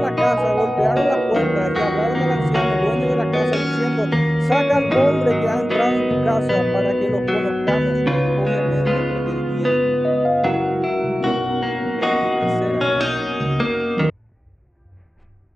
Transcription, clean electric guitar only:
Already playing: B2 A#3 D#4 F#4
0.18 D#4
0.97 A#3
1.36 D#3
1.75 D#3 F#4
2.15 A#3
2.54 A#3 C#4 F#4
3.33 B3
3.53 C#4
4.12 A#3
4.52 C#4
4.91 G#2 D#4
5.31 F#3
5.70 F#3 B3 D#4
6.49 B3
7.28 F#3
7.68 B3
8.07 C#3 F4
8.47 G#3
8.86 G#3 B3 F4
9.65 B3
10.44 F#3
10.84 E4
11.24 F#4
11.63 A#3
12.02 A#3 D#4 F#4
12.81 C#4
13.01 D#4
13.60 A#3
13.99 D#3

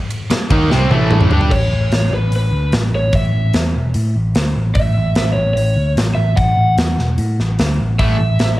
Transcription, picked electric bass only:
0.30 muted picked electric bass stroke
0.51 D#2
0.70 C2
0.90 A1
1.31 G2
1.52 A1
1.71 A1
1.92 A1
2.11 A1
2.32 A1
2.51 D2
2.73 A1
2.92 A1
3.13 A1
3.33 A1
3.54 E2
3.75 E1
3.95 A2
4.16 A1
4.36 D2
4.56 A1
4.75 A1
4.97 A1
5.16 A1
5.35 A1
5.55 A1
5.76 D2
5.96 A1
6.16 A1
6.37 A1
6.57 A1
6.77 E2
6.98 E1
7.18 A2
7.39 A1
7.59 D2
7.80 A1
7.99 A1
8.20 A1
8.40 A1

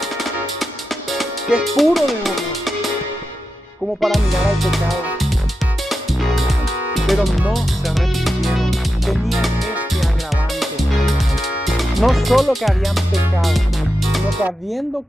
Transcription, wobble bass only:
4.14 G#1
5.32 F#1
6.08 B1
6.97 G#1
7.26 G#1
8.73 B1
8.85 A#1
10.03 G#1
10.79 C#2
11.67 A#1
11.97 A#1
13.56 G#1

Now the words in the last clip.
que es puro de ojos, como para mirar al pecado. Pero no se arrepintieron, tenían este agravante. No solo que habían pecado, sino que habiendo